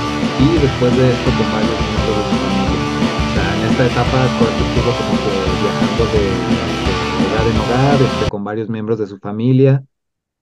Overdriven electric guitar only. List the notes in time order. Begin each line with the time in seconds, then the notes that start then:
Already playing: D3 A3 D4
0.22 D3 A3 D4
0.39 D3 A3 D4
0.57 E2 B2 E3
0.92 E2 B2 E3
1.11 E2 B2 E3
1.26 D3 A3 D4
1.62 D3 A3 D4
1.78 D3 A3 D4
1.98 C3 G3 C4
2.31 C3 G3 C4
2.49 C3 G3 C4
2.67 D3 A3 D4
3.01 D3 A3 D4
3.19 D3 A3 D4
3.37 E2 B2 E3
3.71 E2 B2 E3
3.89 E2 B2 E3
4.07 D3 A3 D4
4.43 D3 A3 D4
4.59 D3 A3 D4
4.76 C3 G3 C4
5.12 C3 G3 C4
5.28 C3 G3 C4
5.46 D3 A3 D4
5.82 D3 A3 D4
6.00 D3 A3 D4
6.15 E2 B2 E3
6.50 E2 B2 E3
6.67 E2 B2 E3
6.85 D3 A3 D4
7.19 D3 A3 D4
7.37 D3 A3 D4
7.56 C3 G3 C4
7.91 C3 G3 C4
8.09 C3 G3 C4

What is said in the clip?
y después de esto con varios miembros de su familia. O sea, en esta etapa Kurt estuvo como que viajando de, de hogar en hogar, este, con varios miembros de su familia,